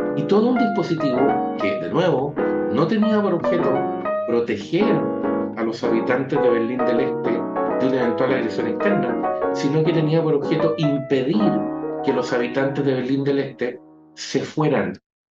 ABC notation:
X:1
M:4/4
L:1/8
Q:"Swing" 1/4=197
K:Ebm
V:1 name="Grand piano"
z3 f3 e [_f=f] | g2 e2 z4 | z3 e3 =d e | g2 e2 z4 |
z8 | z [CGAc] [Dd]2 [EGBe] [B,EGB]2 z | z [^C^F=A^c] [A=B^d]2 [=E^GB=e] [=B,EGB]2 z | z [EBce] [Ff]2 [Gdeg] [DGBd]2 z |
z4 =d =e2 z | z2 [Begbe'g'b']6- | [Begbe'g'b']8 |]
V:2 name="Grand piano"
[F,A,C=D]2 z4 z [E,A,B,_D]- | [E,A,B,D]2 z4 z [E,F,A,C]- | [E,F,A,C]2 z4 z [F,G,A,D]- | [F,G,A,D]2 z4 z [_F,A,B,D]- |
[_F,A,B,D]2 [F,A,B,D] z3 [=F,=G,B,D]2 | z6 z [G,=A,DE]- | [G,=A,DE]2 [^F,A,^C^D] z3 [G,^G,=B,=D]2 | [G,B,CE] z2 [G,B,DE] z4 |
[^F,=A,^C^D] z2 [F,_A,=B,C] z4 | [E,,E,DGe]8- | [E,,E,DGe]8 |]
V:3 name="Upright bass" clef=bass
D,,2 C,,2 B,,,2 A,,,2 | G,,, z C,,2 D,,2 E,,2 | F,, z A,,2 B,,2 C,2 | B,,2 A,,2 G,, z E,,2 |
B,,,2 A,,,2 (3E,, D,, B,,, B,,,2 | A,,,2 C,, z (3E,, D,, B,,, D,,2 | =B,,,2 ^D,,2 =E,, z G,, z | A,,2 F,,2 E,,2 D,,2 |
=B,,,2 =A,,,2 ^G,,,2 (3B,,, G,,, =E,,, | E,,8- | E,,8 |]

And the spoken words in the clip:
Y todo un dispositivo que, de nuevo, no tenía por objeto proteger a los habitantes de Berlín del Este de una eventual agresión externa, sino que tenía por objeto impedir que los habitantes de Berlín del Este se fueran.